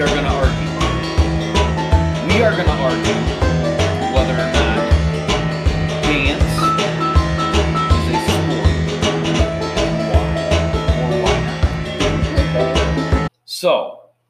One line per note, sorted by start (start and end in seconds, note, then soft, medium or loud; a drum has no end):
0.05 0.28 G#1 medium
0.05 0.28 D3 medium
0.05 0.27 D3 medium
0.05 0.28 A3 loud
0.05 0.27 B3 medium
0.05 0.27 D4 loud
0.05 0.25 F#4 loud
0.05 snare loud
0.05 ride medium
0.27 0.42 D3 medium
0.27 0.42 A3 medium
0.27 0.43 B3 medium
0.27 0.43 D4 medium
0.27 0.43 F#4 medium
0.27 kick medium
0.27 snare soft
0.27 ride medium
0.42 0.65 A1 medium
0.42 0.65 A2 medium
0.42 0.64 A2 medium
0.42 0.65 E3 medium
0.42 0.64 E3 medium
0.42 0.65 A3 medium
0.42 0.64 C#4 loud
0.42 0.62 E4 loud
0.42 kick loud
0.42 ride medium
0.64 0.80 A2 medium
0.64 0.80 E3 medium
0.64 0.79 A3 medium
0.64 0.79 C#4 medium
0.64 0.80 E4 medium
0.64 muted upright bass stroke medium
0.64 ride medium
0.77 1.02 B1 medium
0.77 1.02 A2 medium
0.77 1.02 E3 medium
0.77 1.03 A3 medium
0.77 1.01 C#4 medium
0.77 0.80 C6 medium
0.77 snare loud
0.77 ride medium
0.81 1.01 A2 medium
0.81 1.01 F#3 medium
0.81 1.00 E4 loud
0.81 1.53 C#6 loud
1.01 1.17 A2 medium
1.01 1.17 F#3 medium
1.01 1.16 A3 soft
1.01 1.17 C#4 medium
1.01 1.17 E4 medium
1.01 muted upright bass stroke medium
1.01 ride medium
1.16 1.39 C#2 medium
1.16 1.38 A2 medium
1.16 1.39 E3 medium
1.16 1.38 E3 loud
1.16 1.40 A3 medium
1.16 1.39 C#4 medium
1.16 1.38 E4 medium
1.16 kick loud
1.16 snare soft
1.16 ride medium
1.39 1.54 A2 medium
1.39 1.54 E3 medium
1.39 1.54 A3 soft
1.39 1.54 C#4 medium
1.39 1.55 E4 medium
1.39 ride medium
1.54 1.76 D2 loud
1.54 1.77 A2 medium
1.54 1.75 A2 medium
1.54 1.77 E3 medium
1.54 1.75 F#3 medium
1.54 1.77 A3 medium
1.54 1.76 C#4 medium
1.54 1.74 E4 medium
1.54 1.76 B5 medium
1.54 snare loud
1.54 ride medium
1.76 1.91 A2 medium
1.76 1.91 F#3 medium
1.76 1.91 A3 soft
1.76 1.91 C#4 medium
1.76 1.92 E4 medium
1.76 1.90 A5 medium
1.76 muted upright bass stroke medium
1.76 snare soft
1.76 ride medium
1.91 2.14 E2 medium
1.91 2.14 A2 medium
1.91 2.12 A2 medium
1.91 2.14 E3 medium
1.91 2.13 E3 loud
1.91 2.14 A3 medium
1.91 2.13 C#4 medium
1.91 2.11 E4 medium
1.91 3.00 E5 medium
1.91 3.01 A5 medium
1.91 kick loud
1.91 ride medium
2.13 2.28 A2 medium
2.13 2.28 E3 medium
2.13 2.29 A3 soft
2.13 2.29 C#4 soft
2.13 2.29 E4 medium
2.13 muted upright bass stroke medium
2.13 snare soft
2.13 ride medium
2.28 2.51 F#2 loud
2.28 2.51 A2 medium
2.28 2.50 A2 medium
2.28 2.52 E3 medium
2.28 2.50 F#3 loud
2.28 2.52 A3 medium
2.28 2.51 C#4 medium
2.28 2.49 E4 medium
2.28 snare loud
2.28 ride medium
2.51 2.66 A2 medium
2.51 2.66 F#3 medium
2.51 2.65 A3 soft
2.51 2.66 C#4 medium
2.51 2.66 E4 medium
2.51 ride medium
2.65 2.89 G#2 medium
2.65 2.87 A2 medium
2.65 2.88 E3 medium
2.65 2.87 E3 loud
2.65 2.89 A3 medium
2.65 2.89 C#4 medium
2.65 2.87 E4 medium
2.65 kick loud
2.65 ride medium
2.88 3.03 A2 medium
2.88 3.03 E3 medium
2.88 3.03 A3 soft
2.88 3.03 C#4 medium
2.88 3.04 E4 medium
2.88 muted upright bass stroke medium
2.88 snare soft
2.88 ride medium
3.03 3.26 A2 loud
3.03 3.25 A2 medium
3.03 3.26 E3 medium
3.03 3.25 F#3 medium
3.03 3.27 A3 loud
3.03 3.26 C#4 medium
3.03 3.24 E4 loud
3.03 snare loud
3.03 ride medium
3.25 3.40 A2 medium
3.25 3.41 F#3 medium
3.25 3.42 A3 soft
3.25 3.42 C#4 medium
3.25 3.41 E4 medium
3.25 kick medium
3.25 snare soft
3.25 ride medium
3.40 3.63 E2 medium
3.40 3.62 E2 medium
3.40 3.64 B2 medium
3.40 3.62 B2 medium
3.40 3.64 E3 medium
3.40 3.64 G#3 medium
3.40 3.62 B3 medium
3.40 3.62 E4 medium
3.40 3.63 C5 loud
3.40 kick loud
3.40 ride medium
3.63 3.78 E2 medium
3.63 3.78 B2 medium
3.63 3.78 E3 soft
3.63 3.78 G#3 soft
3.63 3.78 B3 medium
3.63 3.79 E4 medium
3.63 3.78 D5 loud
3.63 ride medium
3.78 4.01 E2 medium
3.78 3.99 E2 medium
3.78 4.00 F#2 loud
3.78 4.01 B2 medium
3.78 3.99 C#3 loud
3.78 4.01 E3 medium
3.78 4.01 G#3 medium
3.78 4.00 B3 medium
3.78 3.99 E4 medium
3.78 4.00 E5 medium
3.78 snare loud
3.78 ride loud
3.97 4.16 E4 medium
3.97 3.99 F#5 medium
4.01 4.15 E2 medium
4.01 4.15 C#3 medium
4.01 4.14 E3 soft
4.01 4.15 G#3 soft
4.01 4.16 B3 medium
4.01 4.37 G5 loud
4.01 muted upright bass stroke medium
4.01 ride medium
4.15 4.36 E2 medium
4.15 4.38 G#2 loud
4.15 4.36 B2 medium
4.15 4.38 E3 medium
4.15 4.39 G#3 medium
4.15 4.38 B3 medium
4.15 4.37 E4 medium
4.15 kick loud
4.15 snare soft
4.15 ride medium
4.37 4.52 E2 medium
4.37 4.52 B2 medium
4.37 4.52 E3 soft
4.37 4.53 G#3 medium
4.37 4.53 B3 medium
4.37 4.53 E4 medium
4.37 4.53 E5 medium
4.37 muted upright bass stroke medium
4.37 ride medium
4.52 4.75 C#2 medium
4.52 4.75 E2 medium
4.52 4.74 E2 medium
4.52 4.75 B2 medium
4.52 4.74 C#3 loud
4.52 4.76 E3 medium
4.52 4.76 G#3 medium
4.52 4.75 B3 medium
4.52 4.73 E4 loud
4.52 4.75 D5 medium
4.52 snare loud
4.52 ride medium
4.75 4.90 E2 medium
4.75 4.90 C#3 medium
4.75 4.90 E3 medium
4.75 4.91 G#3 soft
4.75 4.91 B3 medium
4.75 4.90 E4 medium
4.75 5.84 A4 medium
4.75 5.85 D5 loud
4.75 muted upright bass stroke medium
4.75 ride medium
4.90 5.13 D2 medium
4.90 5.13 D3 medium
4.90 5.11 D3 medium
4.90 5.13 A3 medium
4.90 5.11 A3 loud
4.90 5.12 D4 medium
4.90 5.10 F#4 medium
4.90 kick loud
4.90 ride medium
5.11 5.27 D3 medium
5.11 5.27 A3 medium
5.11 5.27 A3 soft
5.11 5.28 D4 medium
5.11 5.28 F#4 medium
5.11 ride medium
5.27 5.50 A1 loud
5.27 5.50 D3 loud
5.27 5.48 D3 medium
5.27 5.51 A3 loud
5.27 5.49 B3 loud
5.27 5.50 D4 medium
5.27 5.48 F#4 loud
5.27 snare loud
5.27 ride medium
5.49 5.64 D3 medium
5.49 5.65 A3 medium
5.49 5.64 B3 medium
5.49 5.66 D4 medium
5.49 5.65 F#4 medium
5.49 muted upright bass stroke medium
5.49 ride medium
5.64 5.87 F#1 loud
5.64 5.87 D3 medium
5.64 5.86 D3 medium
5.64 5.88 A3 medium
5.64 5.86 A3 loud
5.64 5.88 D4 medium
5.64 5.86 F#4 medium
5.64 kick loud
5.64 snare soft
5.64 ride medium
5.87 6.01 D3 medium
5.87 6.02 A3 medium
5.87 6.03 D4 medium
5.87 6.03 F#4 medium
5.87 snare soft
5.87 ride medium
6.02 6.25 G#1 loud
6.02 6.25 D3 loud
6.02 6.23 D3 medium
6.02 6.25 A3 loud
6.02 6.23 B3 medium
6.02 6.25 D4 loud
6.02 6.23 F#4 loud
6.02 snare loud
6.02 ride medium
6.25 6.39 D3 medium
6.25 6.39 A3 soft
6.25 6.39 B3 medium
6.25 6.41 D4 medium
6.25 6.40 F#4 medium
6.25 kick medium
6.25 snare soft
6.25 ride medium
6.39 6.62 A1 medium
6.39 6.62 A2 medium
6.39 6.61 A2 medium
6.39 6.62 E3 loud
6.39 6.61 E3 medium
6.39 6.63 A3 loud
6.39 6.62 C#4 loud
6.39 6.60 E4 loud
6.39 kick loud
6.39 ride medium
6.58 6.77 E4 medium
6.58 6.60 D#6 medium
6.62 6.77 A2 medium
6.62 6.77 E3 medium
6.62 6.77 A3 medium
6.62 6.77 C#4 soft
6.62 6.77 E6 loud
6.62 snare soft
6.62 ride medium
6.77 6.99 B1 loud
6.77 7.00 A2 medium
6.77 6.98 A2 medium
6.77 7.00 E3 medium
6.77 6.98 F#3 loud
6.77 7.00 A3 medium
6.77 6.99 C#4 medium
6.77 6.97 E4 loud
6.77 snare loud
6.77 ride medium
6.98 7.13 A2 medium
6.98 7.14 F#3 medium
6.98 7.14 A3 soft
6.98 7.15 C#4 medium
6.98 7.14 E4 medium
6.98 7.15 E6 loud
6.98 ride medium
7.14 7.37 C#2 loud
7.14 7.35 A2 medium
7.14 7.37 E3 medium
7.14 7.35 E3 loud
7.14 7.37 A3 medium
7.14 7.37 C#4 medium
7.14 7.35 E4 medium
7.14 7.37 C6 medium
7.14 kick loud
7.14 ride medium
7.36 7.51 A2 medium
7.36 7.51 E3 medium
7.36 7.51 A3 medium
7.36 7.52 C#4 medium
7.36 7.52 E4 medium
7.36 7.53 E6 medium
7.36 muted upright bass stroke medium
7.36 snare soft
7.36 ride medium
7.51 7.74 D2 loud
7.51 7.74 A2 medium
7.51 7.72 A2 medium
7.51 7.74 E3 medium
7.51 7.73 F#3 loud
7.51 7.75 A3 medium
7.51 7.74 C#4 loud
7.51 7.72 E4 medium
7.51 snare loud
7.51 ride medium
7.74 7.88 A2 medium
7.74 7.88 F#3 medium
7.74 7.89 A3 soft
7.74 7.89 C#4 medium
7.74 7.89 E4 medium
7.74 7.89 E6 loud
7.74 snare soft
7.74 ride medium
7.89 8.11 E2 medium
7.89 8.11 A2 medium
7.89 8.10 A2 medium
7.89 8.12 E3 medium
7.89 8.10 E3 medium
7.89 8.12 A3 medium
7.89 8.11 C#4 medium
7.89 8.09 E4 loud
7.89 8.12 C6 medium
7.89 kick loud
7.89 ride loud
8.10 8.26 A2 medium
8.10 8.26 E3 medium
8.10 8.26 A3 soft
8.10 8.26 C#4 medium
8.10 8.26 E4 medium
8.10 8.64 A5 loud
8.10 muted upright bass stroke medium
8.10 snare soft
8.10 ride medium
8.25 8.49 F#2 loud
8.25 8.49 A2 medium
8.25 8.47 A2 loud
8.25 8.49 E3 medium
8.25 8.48 F#3 loud
8.25 8.49 A3 medium
8.25 8.48 C#4 medium
8.25 8.46 E4 medium
8.25 snare loud
8.25 ride medium
8.47 8.63 A2 medium
8.47 8.64 F#3 medium
8.47 8.63 A3 soft
8.47 8.64 C#4 soft
8.47 8.64 E4 medium
8.47 ride medium
8.62 8.86 E2 medium
8.62 8.85 E2 medium
8.62 8.85 B2 loud
8.62 8.86 E3 medium
8.62 8.86 G#3 medium
8.62 8.86 B3 medium
8.62 8.85 E4 medium
8.62 kick loud
8.62 ride medium
8.86 9.00 E2 medium
8.86 9.01 B2 medium
8.86 9.01 E3 medium
8.86 9.01 G#3 medium
8.86 9.02 B3 medium
8.86 9.01 E4 medium
8.86 muted upright bass stroke medium
8.86 snare soft
8.86 ride medium
9.01 9.24 E2 medium
9.01 9.22 E2 medium
9.01 9.24 G#2 medium
9.01 9.24 B2 loud
9.01 9.22 C#3 loud
9.01 9.24 E3 loud
9.01 9.24 G#3 loud
9.01 9.24 B3 loud
9.01 9.22 E4 loud
9.01 snare loud
9.01 ride medium
9.24 9.38 E2 medium
9.24 9.38 C#3 medium
9.24 9.38 E3 medium
9.24 9.39 G#3 medium
9.24 9.40 B3 medium
9.24 9.39 E4 medium
9.24 muted upright bass stroke medium
9.24 snare medium
9.34 snare medium
9.39 9.61 A2 medium
9.39 9.60 A2 medium
9.39 9.62 E3 medium
9.39 9.62 A3 medium
9.39 9.61 C#4 medium
9.39 9.59 E4 medium
9.39 9.61 E5 loud
9.39 kick loud
9.39 ride medium
9.61 9.76 A3 soft
9.61 9.76 C#4 medium
9.61 9.76 E4 medium
9.61 9.76 A4 medium
9.61 ride medium
9.76 9.98 A1 medium
9.76 9.98 A2 medium
9.76 9.99 E3 medium
9.76 9.99 A3 medium
9.76 9.98 C#4 medium
9.76 9.96 E4 medium
9.76 9.97 E5 medium
9.76 snare loud
9.76 ride medium
9.94 10.13 E4 medium
9.94 9.96 D#5 medium
9.98 10.12 A3 soft
9.98 10.13 C#4 soft
9.98 10.13 E5 medium
9.98 muted upright bass stroke medium
9.98 ride medium
10.12 10.35 C#2 medium
10.12 10.35 E3 medium
10.12 10.36 A3 medium
10.12 10.35 C#4 medium
10.12 10.33 E4 medium
10.12 10.35 A4 medium
10.12 kick loud
10.12 ride loud
10.35 10.50 A3 soft
10.35 10.51 C#4 soft
10.35 10.50 E4 medium
10.35 10.49 E5 medium
10.35 ride medium
10.46 10.73 A2 medium
10.46 10.49 D#5 medium
10.51 10.73 E2 loud
10.51 10.73 E3 medium
10.51 10.73 A3 medium
10.51 10.72 C#4 medium
10.51 10.71 E4 medium
10.51 10.72 E5 medium
10.51 snare loud
10.51 ride medium
10.72 10.87 A3 soft
10.72 10.88 C#4 medium
10.72 10.88 E4 medium
10.72 10.88 A4 medium
10.72 kick medium
10.72 ride medium
10.87 11.10 D3 medium
10.87 11.10 A3 medium
10.87 11.10 D4 medium
10.87 11.08 F#4 medium
10.87 11.09 E5 medium
10.87 kick loud
10.87 ride medium
11.09 11.24 A3 soft
11.09 11.24 D4 medium
11.09 11.25 F#4 medium
11.09 11.45 F#4 medium
11.09 11.46 D5 medium
11.09 muted upright bass stroke soft
11.09 ride medium
11.24 11.47 B1 loud
11.24 11.47 D3 medium
11.24 11.47 A3 medium
11.24 11.47 D4 medium
11.24 11.45 F#4 medium
11.24 snare loud
11.24 ride medium
11.46 11.62 A3 soft
11.46 11.62 D4 soft
11.46 11.62 F#4 medium
11.46 muted upright bass stroke medium
11.46 ride medium
11.61 11.84 A1 medium
11.61 11.84 D3 medium
11.61 11.85 A3 medium
11.61 11.84 D4 medium
11.61 11.82 F#4 medium
11.61 kick loud
11.61 ride medium
11.83 11.98 A3 soft
11.83 11.99 D4 medium
11.83 11.99 F#4 medium
11.83 ride medium
11.99 12.22 F#1 loud
11.99 12.22 D3 medium
11.99 12.22 A3 loud
11.99 12.21 D4 loud
11.99 12.19 F#4 loud
11.99 snare loud
11.99 ride medium
12.21 12.36 A3 medium
12.21 12.37 D4 medium
12.21 12.37 F#4 medium
12.21 kick medium
12.21 snare soft
12.21 ride medium
12.36 12.59 A2 medium
12.36 12.59 E3 medium
12.36 12.60 A3 loud
12.36 12.59 C#4 loud
12.36 12.57 E4 loud
12.36 kick loud
12.36 ride medium
12.55 12.74 E4 medium
12.55 12.73 G4 medium
12.55 12.57 D#5 medium
12.59 12.74 A3 soft
12.59 12.74 C#4 medium
12.59 12.74 E5 loud
12.59 muted upright bass stroke soft
12.59 ride medium
12.74 12.96 C#2 loud
12.74 12.96 A2 medium
12.74 12.97 E3 medium
12.74 12.97 A3 medium
12.74 12.96 C#4 medium
12.74 12.95 E4 medium
12.74 12.94 E4 medium
12.74 12.97 C5 medium
12.74 snare loud
12.74 ride medium
12.95 13.10 A3 soft
12.95 13.11 C#4 medium
12.95 13.11 E4 medium
12.95 13.11 A4 medium
12.95 ride medium
13.10 13.28 G#2 medium
13.10 13.28 E3 medium
13.10 13.28 A3 medium
13.10 13.28 C#4 medium
13.10 13.28 E4 medium
13.10 13.28 A4 loud
13.10 kick loud
13.10 ride medium